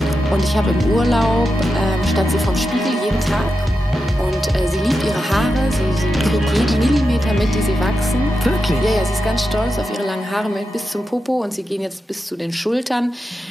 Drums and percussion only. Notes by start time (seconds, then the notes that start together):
0.24 snare
0.39 closed hi-hat
0.80 kick, closed hi-hat
1.05 closed hi-hat
1.21 snare, closed hi-hat
1.46 closed hi-hat
1.62 snare, closed hi-hat, shaker
2.03 closed hi-hat
2.29 snare
2.44 kick, closed hi-hat
2.69 closed hi-hat
2.85 closed hi-hat
3.11 snare
3.26 snare, closed hi-hat, shaker
3.67 kick, closed hi-hat
3.93 snare
4.08 kick, closed hi-hat
4.33 closed hi-hat
4.50 kick, closed hi-hat
4.74 closed hi-hat
4.90 snare, closed hi-hat, shaker
5.16 snare
5.32 kick, closed hi-hat
5.56 closed hi-hat
5.73 snare, closed hi-hat
5.97 closed hi-hat
6.14 snare, closed hi-hat
6.55 snare, closed hi-hat, shaker
6.81 snare
6.96 closed hi-hat
7.37 kick, crash